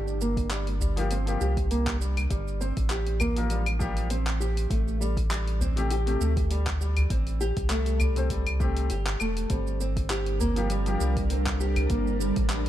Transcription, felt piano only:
0, 0, Header, 1, 2, 480
1, 0, Start_track
1, 0, Key_signature, -2, "minor"
1, 0, Tempo, 600000
1, 1845, Time_signature, 4, 2, 24, 8
1, 10150, End_track
2, 0, Start_track
2, 0, Title_t, "Felt piano"
2, 0, Program_c, 0, 0
2, 771, Note_on_c, 0, 53, 81
2, 781, Note_on_c, 0, 58, 75
2, 788, Note_on_c, 0, 67, 89
2, 881, Note_off_c, 0, 53, 0
2, 886, Note_off_c, 0, 58, 0
2, 890, Note_off_c, 0, 67, 0
2, 1009, Note_on_c, 0, 53, 74
2, 1018, Note_on_c, 0, 58, 76
2, 1026, Note_on_c, 0, 67, 83
2, 1199, Note_off_c, 0, 53, 0
2, 1203, Note_off_c, 0, 58, 0
2, 1208, Note_off_c, 0, 67, 0
2, 2689, Note_on_c, 0, 53, 77
2, 2698, Note_on_c, 0, 58, 65
2, 2705, Note_on_c, 0, 70, 84
2, 2879, Note_off_c, 0, 53, 0
2, 2883, Note_off_c, 0, 58, 0
2, 2887, Note_off_c, 0, 70, 0
2, 3034, Note_on_c, 0, 53, 95
2, 3043, Note_on_c, 0, 58, 83
2, 3050, Note_on_c, 0, 67, 105
2, 3236, Note_off_c, 0, 53, 0
2, 3240, Note_off_c, 0, 58, 0
2, 3243, Note_off_c, 0, 67, 0
2, 4609, Note_on_c, 0, 48, 82
2, 4618, Note_on_c, 0, 57, 71
2, 4625, Note_on_c, 0, 67, 94
2, 4721, Note_off_c, 0, 48, 0
2, 4725, Note_off_c, 0, 57, 0
2, 4728, Note_off_c, 0, 67, 0
2, 4849, Note_on_c, 0, 48, 82
2, 4858, Note_on_c, 0, 57, 73
2, 4865, Note_on_c, 0, 67, 85
2, 5039, Note_off_c, 0, 48, 0
2, 5044, Note_off_c, 0, 57, 0
2, 5047, Note_off_c, 0, 67, 0
2, 6527, Note_on_c, 0, 48, 75
2, 6535, Note_on_c, 0, 57, 65
2, 6542, Note_on_c, 0, 72, 84
2, 6718, Note_off_c, 0, 48, 0
2, 6722, Note_off_c, 0, 57, 0
2, 6726, Note_off_c, 0, 72, 0
2, 6877, Note_on_c, 0, 48, 93
2, 6882, Note_on_c, 0, 57, 85
2, 6891, Note_on_c, 0, 67, 98
2, 7077, Note_off_c, 0, 48, 0
2, 7080, Note_off_c, 0, 57, 0
2, 7084, Note_off_c, 0, 67, 0
2, 8448, Note_on_c, 0, 53, 78
2, 8456, Note_on_c, 0, 58, 72
2, 8464, Note_on_c, 0, 67, 89
2, 8560, Note_off_c, 0, 53, 0
2, 8564, Note_off_c, 0, 58, 0
2, 8568, Note_off_c, 0, 67, 0
2, 8688, Note_on_c, 0, 53, 80
2, 8695, Note_on_c, 0, 58, 69
2, 8705, Note_on_c, 0, 67, 91
2, 8879, Note_off_c, 0, 53, 0
2, 8882, Note_off_c, 0, 58, 0
2, 8887, Note_off_c, 0, 67, 0
2, 10150, End_track
0, 0, End_of_file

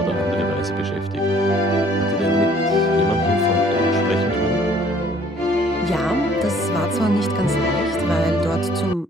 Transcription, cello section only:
0, 0, Header, 1, 2, 480
1, 0, Start_track
1, 0, Tempo, 347222
1, 152, Time_signature, 6, 3, 24, 8
1, 4949, Tempo, 357782
1, 7829, Tempo, 345821
1, 12281, End_track
2, 0, Start_track
2, 0, Title_t, "Cello section"
2, 0, Program_c, 0, 48
2, 148, Note_on_c, 0, 55, 45
2, 1225, Note_off_c, 0, 55, 0
2, 1587, Note_on_c, 0, 59, 53
2, 2269, Note_off_c, 0, 59, 0
2, 2319, Note_on_c, 0, 59, 55
2, 3720, Note_off_c, 0, 59, 0
2, 3752, Note_on_c, 0, 55, 57
2, 4465, Note_on_c, 0, 59, 68
2, 4467, Note_off_c, 0, 55, 0
2, 4705, Note_off_c, 0, 59, 0
2, 4718, Note_on_c, 0, 60, 65
2, 4949, Note_off_c, 0, 60, 0
2, 4961, Note_on_c, 0, 62, 66
2, 5053, Note_off_c, 0, 62, 0
2, 5173, Note_on_c, 0, 59, 73
2, 5884, Note_off_c, 0, 59, 0
2, 5900, Note_on_c, 0, 57, 61
2, 6995, Note_off_c, 0, 57, 0
2, 7362, Note_on_c, 0, 65, 78
2, 8022, Note_off_c, 0, 65, 0
2, 8069, Note_on_c, 0, 64, 71
2, 8795, Note_off_c, 0, 64, 0
2, 8795, Note_on_c, 0, 62, 74
2, 9508, Note_on_c, 0, 59, 74
2, 9509, Note_off_c, 0, 62, 0
2, 10214, Note_on_c, 0, 64, 98
2, 10222, Note_off_c, 0, 59, 0
2, 10921, Note_off_c, 0, 64, 0
2, 10925, Note_on_c, 0, 62, 75
2, 11653, Note_off_c, 0, 62, 0
2, 11662, Note_on_c, 0, 59, 55
2, 12281, Note_off_c, 0, 59, 0
2, 12281, End_track
0, 0, End_of_file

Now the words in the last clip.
oder andere Weise beschäftigt. Habt ihr denn mit jemandem von dort sprechen können? Ja, das war zwar nicht ganz leicht, weil dort zum